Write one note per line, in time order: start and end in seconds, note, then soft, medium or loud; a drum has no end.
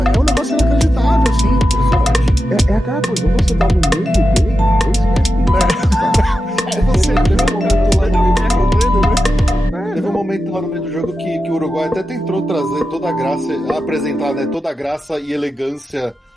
0.00 0.36 G1 loud
0.00 2.58 A3 medium
0.00 1.42 B3 medium
0.00 0.31 E4 medium
0.00 3.44 G4 medium
0.00 7.08 B4 medium
0.06 low woodblock medium
0.14 kick loud
0.28 closed hi-hat medium
0.28 low woodblock soft
0.37 1.86 C4 medium
0.37 cross-stick loud
0.37 closed hi-hat medium
0.50 0.73 E5 medium
0.55 2.01 E4 medium
0.59 1.47 A1 loud
0.59 closed hi-hat soft
0.81 2.31 A3 medium
0.81 kick loud
0.81 closed hi-hat medium
1.04 1.27 A5 medium
1.26 2.75 C3 medium
1.26 1.68 B5 medium
1.26 cross-stick loud
1.26 closed hi-hat medium
1.39 closed hi-hat medium
1.48 1.94 G1 loud
1.61 kick loud
1.71 2.78 B2 medium
1.71 1.79 B5 medium
1.71 closed hi-hat medium
1.84 1.90 B5 medium
1.92 2.35 A1 medium
1.92 kick medium
1.92 low woodblock medium
2.06 closed hi-hat medium
2.06 low woodblock soft
2.15 cross-stick loud
2.15 closed hi-hat medium
2.28 kick loud
2.37 closed hi-hat soft
2.58 2.80 G1 loud
2.58 6.14 G3 medium
2.58 kick loud
2.58 closed hi-hat medium
2.68 9.70 F5 medium
3.04 4.53 F3 medium
3.04 cross-stick loud
3.04 closed hi-hat medium
3.16 closed hi-hat medium
3.26 3.91 F1 loud
3.35 11.14 A4 medium
3.35 kick loud
3.48 4.97 E3 medium
3.48 closed hi-hat medium
3.61 low woodblock medium
3.70 kick loud
3.83 closed hi-hat medium
3.83 low woodblock soft
3.92 cross-stick loud
3.92 closed hi-hat medium
4.06 4.29 E5 medium
4.14 5.02 G1 loud
4.14 closed hi-hat soft
4.36 5.86 A3 medium
4.36 kick loud
4.36 closed hi-hat medium
4.59 4.82 A5 medium
4.81 cross-stick loud
4.81 closed hi-hat medium
4.94 closed hi-hat medium
5.03 5.69 F1 loud
5.16 kick loud
5.25 6.32 B3 medium
5.25 closed hi-hat medium
5.47 5.56 B5 medium
5.47 kick medium
5.60 5.66 B5 medium
5.60 closed hi-hat medium
5.60 low woodblock soft
5.70 cross-stick loud
5.70 closed hi-hat medium
5.83 kick loud
5.92 6.20 A5 medium
5.92 closed hi-hat soft
6.14 6.35 F1 loud
6.14 9.70 F3 medium
6.14 kick loud
6.14 closed hi-hat medium
6.57 13.85 D5 medium
6.57 cross-stick loud
6.57 closed hi-hat medium
6.72 closed hi-hat medium
6.81 7.46 D1 loud
6.94 kick loud
7.03 8.53 D4 medium
7.03 closed hi-hat medium
7.17 low woodblock medium
7.22 8.68 F4 medium
7.22 kick loud
7.36 8.80 G4 medium
7.36 closed hi-hat medium
7.36 low woodblock medium
7.48 cross-stick loud
7.48 closed hi-hat medium
7.61 7.84 E5 medium
7.70 8.58 F1 loud
7.70 closed hi-hat soft
7.92 kick loud
7.92 closed hi-hat medium
8.14 8.38 A5 medium
8.36 9.86 B3 medium
8.36 8.79 B5 medium
8.36 cross-stick loud
8.36 closed hi-hat medium
8.50 closed hi-hat medium
8.50 low woodblock medium
8.59 8.80 D1 loud
8.72 kick loud
8.80 9.02 F1 medium
8.80 8.89 B5 medium
8.80 closed hi-hat medium
8.94 9.00 B5 medium
9.03 9.69 D1 loud
9.03 kick medium
9.03 low woodblock medium
9.17 closed hi-hat medium
9.17 low woodblock medium
9.25 9.89 D4 medium
9.25 cross-stick loud
9.25 closed hi-hat medium
9.39 kick loud
9.48 closed hi-hat soft
9.48 low woodblock soft
9.69 13.25 E3 medium
9.77 14.01 E4 medium
9.86 14.54 G4 medium
10.15 11.64 E4 medium
10.15 cross-stick medium
11.04 cross-stick medium
11.16 11.40 E5 medium
11.70 11.93 A5 medium
11.92 cross-stick loud
12.37 13.44 D4 medium
12.56 13.42 G4 soft
12.56 12.67 B5 medium
12.72 12.78 B5 medium
12.81 cross-stick loud
13.03 13.31 A5 medium
13.25 14.54 A3 medium
13.25 14.54 C4 soft
13.25 14.54 E4 medium
13.39 14.54 B4 medium
13.43 14.54 G4 soft
13.70 cross-stick loud
14.14 14.54 D4 medium